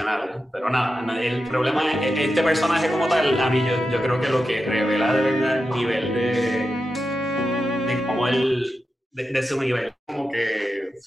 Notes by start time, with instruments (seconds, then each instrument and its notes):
0.58 cello B3
1.50 cello D#4
1.93 felt piano G#1 G#2 G#3 B3 D#4 B4
2.86 cello F#4
3.30 felt piano G#1 G#2 G#3 B3 E4 B4, cello E4
4.66 felt piano G#1 G#2 G#3 B3 D#4 B4, cello D#4
5.59 cello B3
6.03 felt piano G#1 G#2 G#3 B3 E4 B4, cello B3
6.95 cello C#4
7.38 felt piano B1 B2 F#3 C#4 D#4 B4
8.30 cello B3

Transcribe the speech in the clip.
Pero nada, el problema es, este personaje como tal, a mí yo, yo creo que lo que revela de verdad el nivel de, de cómo él, de, su nivel como que